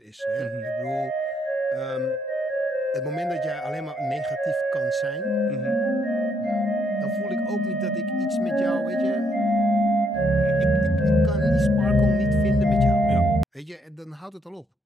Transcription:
pipe organ
0.21 C#5
0.63 D#5
0.84 F5
1.04 D#5
1.46 C#5
1.88 C5
2.29 D#5
2.50 C#5
2.71 C5
3.13 F5
3.34 D#5
3.54 F#5
3.96 F5
4.17 D#5
4.37 C#5
5.21 G#3 C5
5.64 A#3 C#5
5.83 C4
6.05 A#3 D#5
6.45 G#3 F5
6.65 D#5
6.87 G3
7.28 A#3
7.48 G#3
7.68 G3
8.09 C4
8.30 A#3
8.50 C#4 C#5
8.91 C4 D#5
9.12 A#3
9.33 G#3 F5
10.15 C#2 C#3 F3 C#5
10.56 D#2 D#3 F#3
10.77 F2 F3
10.98 D#2 D#3 G#3 C5
11.39 C#2 C#3 A#3 C#5
11.60 G#3
11.81 C2 C3 D#5
12.22 D#2 D#3
12.42 C#2 C#3
12.63 C2 C3 F5
13.04 F2 F3
13.25 D#2 D#3

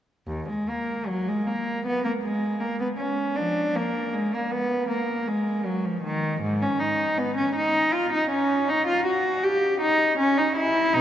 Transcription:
cello
0.27 D#2
0.49 G#3
0.69 A#3
1.08 F#3
1.28 G#3
1.47 A#3
1.86 B3
2.05 A#3
2.23 G#3
2.60 A#3
2.80 B3
2.98 C#4
3.36 F3 D4
3.76 A#3
4.14 G#3
4.34 A#3
4.51 B3
4.89 A#3
5.28 G#3
5.65 F#3
5.85 F3
6.03 D#3
6.41 G#2
6.62 C#4
6.79 D#4
7.18 B3
7.37 C#4
7.55 D#4
7.93 F4
8.13 D#4
8.30 C#4
8.68 D#4
8.87 F4
9.06 F#4
9.43 G4
9.81 D#4
10.18 C#4
10.38 D#4
10.56 E4
10.93 B2 D#4

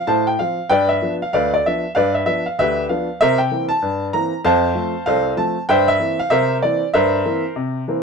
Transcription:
upright piano
0.07 A2 C5 F5 A5
0.27 G5
0.39 F3 C4 F4 F5
0.70 G2 B4 D5 G5
0.89 E5
1.02 F3 B3 D4
1.22 F5
1.33 D2 B4 D5 F5
1.54 D5
1.66 F3 B3 D4 E5
1.95 G2 B4 D5 F5
2.14 E5
2.26 F3 B3 D4 E5
2.46 F5
2.59 D2 G4 B4 E5
2.89 F3 B3 D4 F5
3.21 C3 A#4 C5 E5
3.38 G5
3.51 E3 A#3 C4
3.69 A5
3.82 G2
4.13 E3 A#3 C4 A#5
4.44 F2 C5 F5 A5
4.75 F3 A3 C4
5.06 C2 A4 C5 F5
5.37 F3 A3 C4 A5
5.69 G2 C5 E5 G5
5.88 E5
6.00 E3 A#3
6.19 F5
6.30 C3 A#4 C5 E5
6.62 E3 A#3 C4 D5
6.94 G2 A#4 C5 E5
7.26 E3 A#3 C4
7.56 C3
7.88 E3 A#3 C4

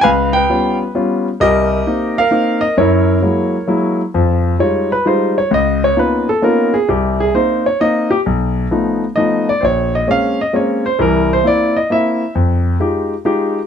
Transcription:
grand piano
0.01 C#2 B4 F5 G#5
0.33 B4 G5
0.49 G3 B3 C#4 F4
0.95 G3 B3 C#4 F4
1.40 C2 G4 A#4 D#5
1.87 A#3 C4 D#4
2.18 A#4 F5
2.31 A#3 C4 D#4
2.61 D#5
2.77 F#2 E4 A#4 C#5
3.22 F#3 G#3 A#3 E4
3.68 F#3 G#3 A#3 E4
4.14 F2 F3
4.59 G3 G#3 D#4 F4 C#5
4.92 B4
5.05 G3 G#3 D#4 F4 C5
5.38 C#5
5.51 C#2 D#5
5.84 C#5
5.97 A#3 B3 C#4 D#4 F4 B4
6.29 A4
6.42 A#3 B3 C#4 D#4 F4 A#4
6.74 G#4
6.89 C2 G4
7.20 G#4
7.34 A#3 C4 D#4 C5
7.66 C#5
7.80 A#3 C4 D#4 D#5
8.11 G4
8.26 B1
8.71 F3 A3 B3 D#4
9.16 F3 A3 B3 D#4 D#5
9.49 D5
9.61 A#1 C5
9.65 C#5
9.95 D#5
10.07 G#3 A#3 C4 C#4 F5
10.41 D#5
10.53 G#3 A#3 C4 C#4 C#5
10.86 C5
10.99 C2 E3 A#4
11.33 C5
11.44 A#3 C4 E4 D5
11.77 D#5
11.90 A#3 C4 E4 E5
12.35 F2
12.80 G#3 D#4 F4 G4
13.25 G#3 D#4 F4 G4

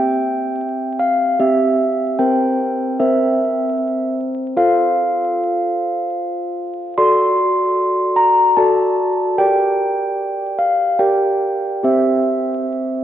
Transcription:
handbells
Already playing: C4 G4 E5 G5
0.99 F5
1.40 C4 G4 E5
2.19 C4 A#4 C5 G5
3.00 C4 A#4 C5 E5
4.57 F4 A4 C5 F5
6.98 F#4 A4 D5 C6
8.16 A#5
8.57 F#4 A4 D5 A5
9.38 G4 A#4 D5 G5
10.59 F5
10.99 G4 A#4 D5 G5
11.83 C4 G4 C5 E5

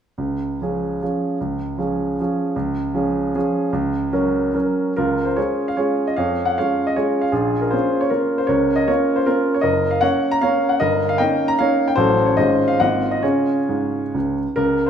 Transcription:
grand piano
0.18 C#2
0.62 F3 C#4 G#4
1.02 F3 C#4 G#4
1.41 C#2
1.78 F3 C#4 G#4
2.20 F3 C#4 G#4
2.56 C#2
2.94 F3 C#4 G#4
3.35 F3 C#4 G#4
3.73 C#2
4.13 F#3 C#4 A#4
4.54 F#3 C#4 A#4
4.97 C#2 F4 A#4
5.25 C5
5.36 G#3 C#4 F4 G#4 C#5
5.68 F5
5.77 G#3 C#4 F4 G#4 C#5
6.07 D#5
6.16 F2 C#5 F5
6.45 F#5
6.58 G#3 C#4 F4 C#5 F5
6.87 D#5
6.96 G#3 C#4 F4 G#4 C#5
7.21 F5
7.32 A#1 F4 G#4
7.61 A#4
7.71 A#3 C#4 F4 G#4 C5
8.01 C#5
8.10 A#3 C#4 F4 A#4
8.38 C5
8.47 C#2 A#4 C#5
8.76 D#5
8.88 A#3 C#4 F4 A#4 C#5
9.16 C5
9.26 A#3 C#4 F4 A#4
9.54 C#5
9.61 F#1 A#4 D#5
9.91 F5
10.01 A#3 C#4 C#5 F#5
10.31 A#5
10.41 A#3 C#4 C#5 F5
10.69 F#5
10.80 G1 A#4 D#5
11.09 F5
11.18 A#3 C#4 D#4 D#5 G5
11.48 A#5
11.59 A#3 C#4 D#4 C#5 F5
11.88 G5
11.96 A1 F#3 C#4 F#4 A4 C5
12.26 C#5
12.37 G#1 G#3 C#4 F4 C5 D#5
12.68 F5
12.80 G#1 A#3 C4 F4 D#5 F#5
13.11 D#5
13.23 C#3 C#4 F4 G#4 C#5
13.69 G#2
14.14 C#2
14.56 C#2 A#4
14.86 C5

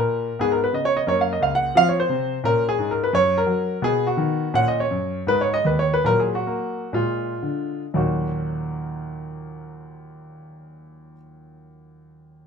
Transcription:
grand piano
Already playing: A#2 A#3 A#4
0.39 G#2 B3 G#4
0.52 A#4
0.64 B4
0.73 C#3 D#5
0.85 C#5
0.97 D#5
1.07 F#2 A#3 C#5
1.21 F5
1.33 D#5
1.41 C#2 F5
1.55 F#5
1.75 F3 C4 F5
1.89 C#5
2.00 C5
2.09 C3
2.44 A#2 C#4 A#4
2.69 G#4
2.79 G#2
2.91 A#4
3.04 B4
3.13 F#2 C#4 C#5
3.38 A#4
3.46 F#3
3.82 B2 B3 G#4
4.07 F#4
4.17 D#3
4.54 A#2 C#4 F#5
4.68 D#5
4.80 C#5
4.91 F#2
5.27 G#2 G#3 B4
5.41 C#5
5.54 D#5
5.65 D#2 B4
5.79 C#5
5.94 B4
6.04 A#2 F#3 A#4
6.20 G#4
6.35 F#4
6.47 A#3
6.93 A#2 G#3 F4
7.43 D3
7.94 D#2 A#2 F#3 A#3 D#4 F#4

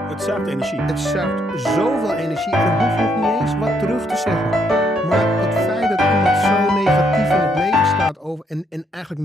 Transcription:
upright piano
Already playing: G1 G2 B4 D5 G5
0.20 G4 B4 D5
0.36 G3 B3 D4
0.62 E5
0.78 D2 D3
1.05 D5
1.22 G3 B3 D4 C#5
1.49 B4
1.65 G#1 G#2 G#4 B4 E5
1.93 D5
2.09 F3 B3 D4 E5
2.36 F5
2.53 A1 A2 C#5 E5 G5
2.80 F#5
2.97 E3 B3 C#4 C#5 E5 G5
3.22 D5 F#5 A5
3.40 D2 D3
3.67 A4 E5
3.84 F#3 A3 D4
4.10 A4 D5 F#5
4.26 A1 A2
4.53 E5
4.69 F#3 A3 D4 F#4 A4 D5
4.96 C#5
5.11 A1 A2 A4 C5 E5
5.38 D5
5.56 F#3 C4 D4 E5
5.82 F#5
5.99 G1 G2 B4 D5 G5
6.26 F#5
6.43 G3 B3 D4 B4 D5 G5
6.69 B5
6.86 D2 D3 C5 D5 F#5
7.13 E5
7.30 E3 C4 D4 C5 D5 F#5
7.57 G5
7.73 G1 G2 A5
8.00 G5

